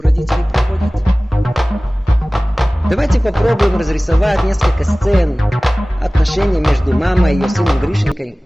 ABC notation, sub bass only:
X:1
M:4/4
L:1/16
Q:1/4=118
K:G#m
V:1 name="Sub bass" clef=bass
G,,,4 G,,, D,, z G,,, z2 G,,, z3 F,,, z | G,,,4 G,,, D,, z G,,, z2 G,,, z3 F,,, z | G,,,4 G,,, D,, z G,,, z2 G,,, z3 F,,, z | G,,,4 G,,, D,, z G,,, z6 G,, F,,, |]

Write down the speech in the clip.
родителей проходят. Давайте попробуем разрисовать несколько сцен отношения между мамой и ее сыном Гришенькой,